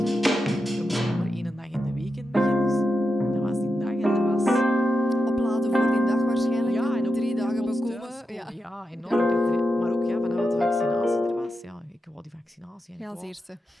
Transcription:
Already playing: tine electric piano G#3 C#4 D#4 F4 A#4
0.06 closed hi-hat
0.23 finger snap, muted picked electric bass stroke, snare, closed hi-hat
0.46 picked electric bass C2, kick, closed hi-hat
0.66 closed hi-hat
0.90 picked electric bass B1, snare, closed hi-hat
1.09 picked electric bass A#1
1.74 picked electric bass C#2
2.35 picked electric bass C#2, tine electric piano G#3 C4 D#4 F4 C5
2.42 tine electric piano C#4
3.20 picked electric bass C2
4.04 tine electric piano G#3 C#4 D#4 F4 G4
4.46 tine electric piano A#3 C4 D#4 G4 B4
4.55 tine electric piano C5
5.73 tine electric piano A#3 C4 D4 G4 C5
5.81 tine electric piano D#4
9.11 tine electric piano A#3 D4 F4 G#4 B4
9.20 tine electric piano C5
10.38 tine electric piano G#4 D5
10.61 tine electric piano C5 F5
10.81 tine electric piano G#4 D5
11.04 tine electric piano F4 A#4

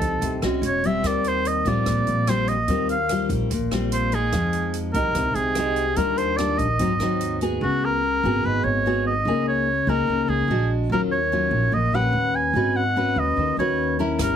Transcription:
Already playing: nylon-string guitar F3 D#4 G4 A4, oboe A4
0.01 upright bass C2, kick, closed hi-hat
0.21 upright bass C2, nylon-string guitar C3, kick, closed hi-hat
0.42 upright bass C2, nylon-string guitar G#3 C#4 F#4, cross-stick, closed hi-hat
0.62 upright bass E1, oboe C#5, closed hi-hat
0.84 nylon-string guitar G3 C4 F4, oboe E5, closed hi-hat
1.03 upright bass D#2, nylon-string guitar D#3, oboe D5, kick, cross-stick, closed hi-hat
1.24 oboe C5, closed hi-hat
1.45 oboe D#5, closed hi-hat
1.65 upright bass A#1, nylon-string guitar G3 C4 F4, oboe D5, kick, closed hi-hat
1.86 upright bass A#1, nylon-string guitar A#2, kick, cross-stick, closed hi-hat
2.06 upright bass A#1, closed hi-hat
2.27 nylon-string guitar G3 C4 F4, oboe C5, cross-stick, closed hi-hat
2.48 oboe D#5, closed hi-hat
2.68 upright bass D#2, nylon-string guitar D#3 G3 C4 F4, kick, closed hi-hat
2.89 oboe F5, closed hi-hat
3.09 nylon-string guitar G3 C4 F4, cross-stick, closed hi-hat
3.29 upright bass A#1, kick, closed hi-hat
3.50 upright bass A#1, nylon-string guitar A#2, kick, closed hi-hat
3.71 upright bass A#1, nylon-string guitar G3 C4 F4, cross-stick, closed hi-hat
3.92 oboe C5, closed hi-hat
4.12 nylon-string guitar G#3 D#4, oboe G#4, closed hi-hat
4.32 upright bass F2, nylon-string guitar F3, kick, cross-stick, closed hi-hat
4.53 closed hi-hat
4.74 closed hi-hat
4.94 upright bass C2, nylon-string guitar G#3 D#4 G4, oboe A#4, kick, closed hi-hat
5.15 upright bass C2, nylon-string guitar C3, kick, cross-stick, closed hi-hat
5.34 upright bass C2, oboe G#4, closed hi-hat
5.55 nylon-string guitar G#3 D#4 G4, cross-stick, closed hi-hat
5.76 closed hi-hat
5.96 upright bass D#2, nylon-string guitar D#3 G3 D4 F4, oboe A#4, kick, closed hi-hat
6.18 oboe C5, closed hi-hat
6.37 nylon-string guitar G3 D4 F4, oboe D5, cross-stick, closed hi-hat
6.58 upright bass A#1, oboe D#5, kick, closed hi-hat
6.79 upright bass G#1, nylon-string guitar G#2 F#3 C4 D#4, kick, closed hi-hat
6.99 upright bass D#2, nylon-string guitar F#3 C4 D#4, cross-stick, closed hi-hat
7.21 closed hi-hat
7.41 nylon-string guitar B3 F#4 G#4, closed hi-hat
7.61 upright bass C#2, nylon-string guitar C#3, oboe F#4
7.85 oboe A#4
8.23 upright bass G#1, nylon-string guitar B3 F#4 G#4
8.43 upright bass G#1, nylon-string guitar G#2, oboe B4
8.64 upright bass G#1, oboe C#5
8.86 nylon-string guitar B3 F#4 G#4
9.07 oboe D#5
9.25 upright bass C#2, nylon-string guitar C#3 A#3 D#4 G#4
9.48 oboe C#5
9.87 upright bass C#2, nylon-string guitar A#3 D#4 G#4, oboe A#4
10.07 upright bass C#2, nylon-string guitar C#3
10.23 oboe A#4
10.28 upright bass C#2, oboe G#4
10.48 upright bass A#1, nylon-string guitar G#3 D4 F#4
10.89 upright bass D#2, nylon-string guitar D#3 F#3 C#4 F4, oboe A#4
11.12 oboe C#5
11.32 nylon-string guitar F#3 C#4 F4
11.51 upright bass A#1
11.72 upright bass A#1, nylon-string guitar A#2, oboe D#5
11.92 upright bass A#1, nylon-string guitar C#4 G4 B4, oboe F#5
12.13 upright bass D#2
12.36 oboe G#5
12.53 upright bass G#1, nylon-string guitar G#3 C#4 F#4 B4
12.76 oboe F#5
12.96 nylon-string guitar C#4 F#4 B4
13.16 upright bass D#2, oboe D#5
13.37 upright bass D#2, nylon-string guitar D#3
13.57 upright bass D#2, nylon-string guitar C#4 F#4 B4, oboe C#5
13.99 nylon-string guitar C#4 E4 A#4
14.19 upright bass G1, nylon-string guitar G3, oboe A#4, kick, cross-stick, closed hi-hat

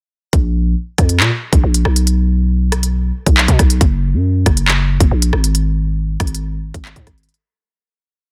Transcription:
0.33 808-style bass A#1, kick, closed hi-hat
0.98 808-style bass F2, kick, cross-stick, closed hi-hat
1.09 closed hi-hat
1.20 808-style bass A#2, clap
1.53 808-style bass A#1, kick, closed hi-hat
1.64 808-style bass A#1
1.74 closed hi-hat
1.85 808-style bass B1, cross-stick
1.96 closed hi-hat
2.07 closed hi-hat
2.72 cross-stick, closed hi-hat
2.83 closed hi-hat
3.26 808-style bass B1, kick, closed hi-hat
3.37 clap
3.48 808-style bass B2, kick, closed hi-hat
3.59 808-style bass B1, kick, cross-stick, closed hi-hat
3.70 closed hi-hat
3.81 808-style bass F#1, kick, closed hi-hat
4.14 808-style bass F#2
4.46 808-style bass F#1, kick, cross-stick, closed hi-hat
4.57 closed hi-hat
4.68 clap
5.00 808-style bass F#1, kick, closed hi-hat
5.11 808-style bass A#1
5.22 closed hi-hat
5.33 808-style bass G#1, cross-stick
5.44 closed hi-hat
5.55 closed hi-hat
6.20 808-style bass G#1, kick, cross-stick, closed hi-hat
6.27 closed hi-hat
6.35 closed hi-hat
6.74 808-style bass G#1, kick, closed hi-hat
6.85 clap
6.96 808-style bass G#2, kick, closed hi-hat
7.07 808-style bass G#1, kick, cross-stick, closed hi-hat
7.18 closed hi-hat
7.23 closed hi-hat
7.29 closed hi-hat
7.34 closed hi-hat

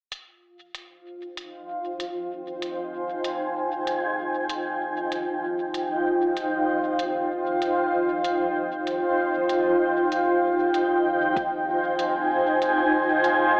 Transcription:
0.12 ambient pad F4, closed hi-hat
0.70 ambient pad D#4 C5
0.75 closed hi-hat
0.88 ambient pad G5
1.37 closed hi-hat
2.00 closed hi-hat
2.37 ambient pad G#5
2.62 closed hi-hat
3.24 closed hi-hat
3.87 closed hi-hat
4.49 closed hi-hat
5.12 closed hi-hat
5.74 closed hi-hat
6.37 closed hi-hat
6.99 closed hi-hat
7.62 closed hi-hat
8.24 closed hi-hat
8.87 closed hi-hat
9.49 closed hi-hat
10.12 closed hi-hat
10.74 closed hi-hat
11.10 ambient pad G#5
11.36 kick, closed hi-hat
11.99 closed hi-hat
12.62 closed hi-hat
13.24 closed hi-hat

